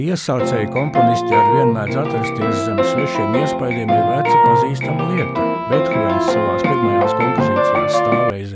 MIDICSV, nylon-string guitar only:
0, 0, Header, 1, 3, 480
1, 0, Start_track
1, 0, Key_signature, -1, "major"
1, 0, Tempo, 367872
1, 514, Time_signature, 4, 2, 24, 8
1, 10831, End_track
2, 0, Start_track
2, 0, Title_t, "Nylon-string guitar"
2, 0, Program_c, 0, 24
2, 516, Note_on_c, 0, 48, 59
2, 524, Note_on_c, 0, 57, 70
2, 532, Note_on_c, 0, 60, 67
2, 533, Note_on_c, 0, 65, 67
2, 1218, Note_off_c, 0, 65, 0
2, 1226, Note_off_c, 0, 60, 0
2, 1227, Note_off_c, 0, 48, 0
2, 1231, Note_off_c, 0, 57, 0
2, 1234, Note_on_c, 0, 65, 62
2, 1242, Note_on_c, 0, 60, 67
2, 1246, Note_on_c, 0, 57, 51
2, 1254, Note_on_c, 0, 52, 53
2, 1465, Note_off_c, 0, 65, 0
2, 1469, Note_off_c, 0, 60, 0
2, 1472, Note_off_c, 0, 57, 0
2, 1476, Note_off_c, 0, 52, 0
2, 1730, Note_on_c, 0, 65, 63
2, 1736, Note_on_c, 0, 62, 58
2, 1749, Note_on_c, 0, 57, 54
2, 1949, Note_off_c, 0, 57, 0
2, 1953, Note_on_c, 0, 53, 45
2, 1954, Note_off_c, 0, 62, 0
2, 1954, Note_off_c, 0, 65, 0
2, 1965, Note_on_c, 0, 57, 49
2, 1969, Note_on_c, 0, 62, 48
2, 1978, Note_on_c, 0, 65, 54
2, 2426, Note_off_c, 0, 53, 0
2, 2430, Note_on_c, 0, 48, 60
2, 2432, Note_off_c, 0, 57, 0
2, 2433, Note_on_c, 0, 52, 58
2, 2434, Note_off_c, 0, 62, 0
2, 2439, Note_off_c, 0, 65, 0
2, 2446, Note_on_c, 0, 58, 67
2, 2447, Note_on_c, 0, 60, 70
2, 2450, Note_on_c, 0, 64, 68
2, 3139, Note_off_c, 0, 64, 0
2, 3145, Note_off_c, 0, 48, 0
2, 3146, Note_off_c, 0, 60, 0
2, 3147, Note_off_c, 0, 52, 0
2, 3153, Note_off_c, 0, 58, 0
2, 3154, Note_on_c, 0, 64, 67
2, 3162, Note_on_c, 0, 60, 65
2, 3166, Note_on_c, 0, 58, 61
2, 3172, Note_on_c, 0, 52, 52
2, 3380, Note_off_c, 0, 52, 0
2, 3380, Note_off_c, 0, 60, 0
2, 3387, Note_off_c, 0, 64, 0
2, 3391, Note_off_c, 0, 58, 0
2, 3628, Note_on_c, 0, 65, 58
2, 3640, Note_on_c, 0, 60, 64
2, 3649, Note_on_c, 0, 57, 55
2, 3651, Note_on_c, 0, 52, 52
2, 3853, Note_off_c, 0, 57, 0
2, 3860, Note_off_c, 0, 60, 0
2, 3864, Note_off_c, 0, 65, 0
2, 3868, Note_on_c, 0, 57, 45
2, 3875, Note_on_c, 0, 60, 50
2, 3876, Note_off_c, 0, 52, 0
2, 3885, Note_on_c, 0, 65, 54
2, 4340, Note_off_c, 0, 57, 0
2, 4347, Note_off_c, 0, 60, 0
2, 4352, Note_off_c, 0, 65, 0
2, 4354, Note_on_c, 0, 48, 61
2, 4356, Note_on_c, 0, 57, 65
2, 4366, Note_on_c, 0, 60, 75
2, 4370, Note_on_c, 0, 65, 70
2, 5047, Note_off_c, 0, 65, 0
2, 5056, Note_off_c, 0, 60, 0
2, 5060, Note_off_c, 0, 57, 0
2, 5062, Note_on_c, 0, 65, 64
2, 5067, Note_off_c, 0, 48, 0
2, 5072, Note_on_c, 0, 60, 64
2, 5076, Note_on_c, 0, 57, 60
2, 5085, Note_on_c, 0, 52, 53
2, 5301, Note_off_c, 0, 57, 0
2, 5301, Note_off_c, 0, 65, 0
2, 5306, Note_off_c, 0, 60, 0
2, 5308, Note_off_c, 0, 52, 0
2, 5557, Note_on_c, 0, 65, 58
2, 5571, Note_on_c, 0, 62, 62
2, 5585, Note_on_c, 0, 57, 54
2, 5783, Note_off_c, 0, 57, 0
2, 5787, Note_off_c, 0, 62, 0
2, 5788, Note_off_c, 0, 65, 0
2, 5789, Note_on_c, 0, 53, 47
2, 5799, Note_on_c, 0, 57, 48
2, 5803, Note_on_c, 0, 62, 57
2, 5810, Note_on_c, 0, 65, 54
2, 6264, Note_off_c, 0, 53, 0
2, 6269, Note_off_c, 0, 57, 0
2, 6271, Note_off_c, 0, 62, 0
2, 6274, Note_off_c, 0, 65, 0
2, 6282, Note_on_c, 0, 48, 61
2, 6286, Note_on_c, 0, 52, 64
2, 6289, Note_on_c, 0, 60, 70
2, 6290, Note_on_c, 0, 58, 64
2, 6296, Note_on_c, 0, 64, 68
2, 6984, Note_off_c, 0, 64, 0
2, 6990, Note_off_c, 0, 48, 0
2, 6992, Note_off_c, 0, 52, 0
2, 6994, Note_off_c, 0, 58, 0
2, 6994, Note_off_c, 0, 60, 0
2, 6999, Note_on_c, 0, 64, 61
2, 7007, Note_on_c, 0, 60, 61
2, 7016, Note_on_c, 0, 52, 51
2, 7017, Note_on_c, 0, 58, 56
2, 7228, Note_off_c, 0, 52, 0
2, 7229, Note_off_c, 0, 64, 0
2, 7233, Note_off_c, 0, 60, 0
2, 7235, Note_off_c, 0, 58, 0
2, 7486, Note_on_c, 0, 65, 65
2, 7496, Note_on_c, 0, 60, 59
2, 7500, Note_on_c, 0, 57, 56
2, 7506, Note_on_c, 0, 52, 54
2, 7712, Note_off_c, 0, 65, 0
2, 7717, Note_off_c, 0, 60, 0
2, 7719, Note_off_c, 0, 57, 0
2, 7722, Note_off_c, 0, 52, 0
2, 7734, Note_on_c, 0, 60, 50
2, 7736, Note_on_c, 0, 57, 44
2, 8195, Note_on_c, 0, 48, 62
2, 8196, Note_off_c, 0, 57, 0
2, 8196, Note_off_c, 0, 60, 0
2, 8205, Note_on_c, 0, 53, 71
2, 8210, Note_on_c, 0, 57, 69
2, 8214, Note_on_c, 0, 60, 64
2, 8219, Note_on_c, 0, 65, 71
2, 8902, Note_off_c, 0, 60, 0
2, 8903, Note_off_c, 0, 65, 0
2, 8905, Note_off_c, 0, 48, 0
2, 8908, Note_on_c, 0, 65, 70
2, 8915, Note_off_c, 0, 53, 0
2, 8917, Note_off_c, 0, 57, 0
2, 8917, Note_on_c, 0, 60, 59
2, 8920, Note_on_c, 0, 53, 51
2, 8922, Note_on_c, 0, 57, 54
2, 9141, Note_off_c, 0, 57, 0
2, 9142, Note_off_c, 0, 53, 0
2, 9142, Note_off_c, 0, 65, 0
2, 9146, Note_off_c, 0, 60, 0
2, 9388, Note_on_c, 0, 65, 64
2, 9398, Note_on_c, 0, 60, 62
2, 9402, Note_on_c, 0, 57, 57
2, 9406, Note_on_c, 0, 53, 53
2, 9606, Note_off_c, 0, 53, 0
2, 9617, Note_off_c, 0, 57, 0
2, 9621, Note_off_c, 0, 60, 0
2, 9621, Note_off_c, 0, 65, 0
2, 9622, Note_on_c, 0, 53, 49
2, 9633, Note_on_c, 0, 57, 47
2, 9637, Note_on_c, 0, 60, 49
2, 9645, Note_on_c, 0, 65, 53
2, 10090, Note_off_c, 0, 57, 0
2, 10092, Note_off_c, 0, 53, 0
2, 10097, Note_on_c, 0, 50, 62
2, 10103, Note_off_c, 0, 65, 0
2, 10105, Note_off_c, 0, 60, 0
2, 10105, Note_on_c, 0, 57, 70
2, 10115, Note_on_c, 0, 62, 73
2, 10118, Note_on_c, 0, 65, 66
2, 10803, Note_off_c, 0, 65, 0
2, 10811, Note_off_c, 0, 57, 0
2, 10815, Note_off_c, 0, 50, 0
2, 10816, Note_off_c, 0, 62, 0
2, 10831, End_track
3, 0, Start_track
3, 0, Title_t, "Muted nylon-string guitar strokes"
3, 1489, Note_on_c, 9, 29, 57
3, 1620, Note_off_c, 9, 29, 0
3, 3386, Note_on_c, 9, 29, 54
3, 3517, Note_off_c, 9, 29, 0
3, 5314, Note_on_c, 9, 29, 53
3, 5444, Note_off_c, 9, 29, 0
3, 7239, Note_on_c, 9, 29, 57
3, 7369, Note_off_c, 9, 29, 0
3, 9156, Note_on_c, 9, 29, 57
3, 9286, Note_off_c, 9, 29, 0
3, 10831, End_track
0, 0, End_of_file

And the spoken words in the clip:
iesācēji komponisti ar vien mēdz atrasties zem svešiem iespaidiem ir veca pazīstama lieta. Beethovens savās pirmajās kompozīcijās stāvēja